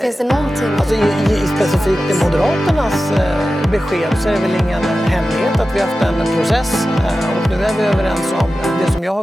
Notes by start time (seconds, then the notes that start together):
0.30 G2 D3 G3 B3 D4 G4 B4, kick
0.55 open hi-hat
0.78 kick
1.01 G2 D3 G3 B3 D4, open hi-hat
1.26 kick
1.50 open hi-hat
1.74 kick
1.97 open hi-hat
2.20 G2 D3 G3 B3 D4, kick
2.45 open hi-hat
2.69 kick
2.91 G2 D3 G3 B3 D4, open hi-hat
3.17 kick
3.29 open hi-hat
3.40 open hi-hat
3.64 kick
3.88 open hi-hat
4.11 A2 E3 A3 C4 E4 A4 C5, kick
4.36 open hi-hat
4.59 kick
4.82 A2 E3 A3 C4 E4, open hi-hat
5.07 kick
5.31 open hi-hat
5.55 kick
5.78 open hi-hat
6.01 A2 E3 A3 C4 E4 B4, kick
6.26 open hi-hat
6.50 kick
6.72 A2 E3 A3 C4 E4, open hi-hat
6.97 kick
7.09 open hi-hat
7.21 open hi-hat
7.45 kick
7.69 open hi-hat
7.91 E3 G3 C4 E4 G4 C5, kick
8.17 open hi-hat
8.40 kick
8.63 E3 G3 C4 E4, open hi-hat
8.88 kick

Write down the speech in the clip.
finns det någonting? Alltså i, i specifikt i Moderaternas eh, besked så är det väl ingen hemlighet att vi haft en process eh, och nu är vi överens om det som jag har